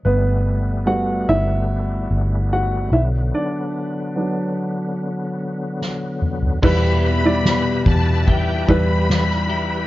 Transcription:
<<
  \new Staff \with { instrumentName = "Violin section" } { \time 4/4 \key e \minor \tempo 4 = 73 r1 | r1 | b''8 b''4 a''8 g''8 b''4. | }
  \new Staff \with { instrumentName = "Grand piano" } { \time 4/4 \key e \minor <b b'>4 <fis' fis''>8 <e' e''>4. <fis' fis''>8 <e' e''>8 | <d' d''>2. r4 | <g e' b'>8. <g e' d''>4.~ <g e' d''>16 <g e' b'>4. | }
  \new Staff \with { instrumentName = "Grand piano" } { \time 4/4 \key e \minor r4 <g a b>2~ <g a b>8 r8 | r4 <fis b d'>4. r4. | e4. r2 r8 | }
  \new Staff \with { instrumentName = "Tonewheel organ" } { \time 4/4 \key e \minor <g a b>2.~ <g a b>8 <d fis b>8~ | <d fis b>1 | <g' b' e'' b''>1 | }
  \new Staff \with { instrumentName = "Clean electric guitar" } { \clef bass \time 4/4 \key e \minor r1 | r1 | <e, b, e g e' g'>2 <e g e' g'>4. <e g e' g'>8 | }
  \new Staff \with { instrumentName = "Fingered electric bass" } { \clef bass \time 4/4 \key e \minor g,,4. g,,4 g,,4 b,,8 | r1 | e,4. e,4 e,4. | }
  \new DrumStaff \with { instrumentName = "Drums" } \drummode { \time 4/4 r4 r4 r4 r4 | r4 r4 r4 sn8 toml16 tomfh16 | <cymc bd>8 cymr8 <cymr sn>8 <bd cymr>8 <bd cymr>16 cymr16 <bd cymr>8 <cymr sn>16 sn16 cymr8 | }
>>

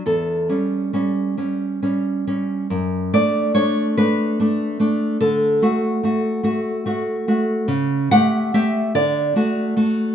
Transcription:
\new Staff \with { instrumentName = "Nylon-string guitar" } { \time 6/8 \key d \major \tempo 4. = 48 << { a'2~ a'8 r8 | r8 d''8 cis''8 b'4. | a'2~ a'8 r8 | r8 fis''8 e''8 d''4. | } \\ { e,8 <g cis'>8 <g cis'>8 <g cis'>8 <g cis'>8 <g cis'>8 | fis,8 <a d'>8 <a d'>8 <a d'>8 <a d'>8 <a d'>8 | d8 <a fis'>8 <a fis'>8 <a fis'>8 <a fis'>8 <a fis'>8 | cis8 <a g'>8 <a g'>8 d8 <a fis'>8 <a fis'>8 | } >> }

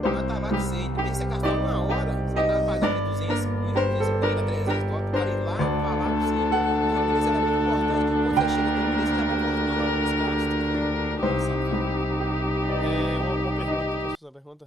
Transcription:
<<
  \new Staff \with { instrumentName = "Violin" } { \time 6/8 \key g \minor \tempo 4. = 43 g'8 g'8 g'8 g'8 g'8 g'8 | bes'8 bes'8 bes'8 bes'8 bes'8 bes'8 | a'2. | bes'2. |
g'2. | }
  \new Staff \with { instrumentName = "Upright piano" } { \time 6/8 \key g \minor << { c''4. d''4 ees''8 | d''4 c''16 a'16 bes'4 c''8 | d''4 fis''2 | g''4. r4. |
c''4. d''4 ees''8 | } \\ { c,8 g8 g'8 ees'8 g'8 ees'8 | g,8 bes8 g'8 d''8 g'8 d'8 | d,8 a8 a'8 d''8 a'8 d'8 | d,8 bes8 g'8 d''8 g'8 d'8 |
c,8 g8 g'8 ees'8 g'8 ees'8 | } >> }
  \new Staff \with { instrumentName = "Viola" } { \time 6/8 \key g \minor ees'8 ees'8 ees'8 ees'8 ees'8 ees'8 | d'8 d'8 d'8 d'8 d'8 d'8 | d'2.~ | d'2. |
ees'2. | }
  \new Staff \with { instrumentName = "Double bass" } { \clef bass \time 6/8 \key g \minor c,2. | g,,2. | d,2.~ | d,2. |
c,2. | }
>>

